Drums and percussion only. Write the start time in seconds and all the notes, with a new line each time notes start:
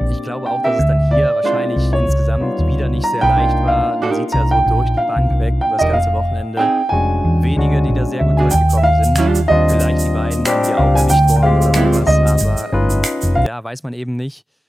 8.50 shaker
8.70 shaker
9.03 shaker
9.16 finger snap, shaker
9.35 shaker
9.69 shaker
9.80 shaker
9.99 shaker
10.31 shaker
10.46 finger snap, shaker
10.64 shaker
10.97 shaker
11.09 shaker
11.28 shaker
11.62 shaker
11.74 finger snap, shaker
11.93 shaker
12.27 shaker
12.38 shaker
12.57 shaker
12.90 shaker
13.04 finger snap, shaker
13.21 shaker